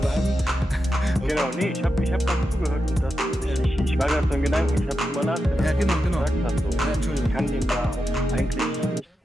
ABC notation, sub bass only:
X:1
M:4/4
L:1/16
Q:"Swing 16ths" 1/4=133
K:Cphr
V:1 name="Sub bass" clef=bass
C,,8 C,,2 B,,, z4 z | C,,8 B,,,2 E,, z3 C,,2 | D,,8 D,,2 A,,, z4 z | D,,8 A,,,2 D,, A,,, A,,,4 |
F,,,8 F,,,2 E,,, z4 z |]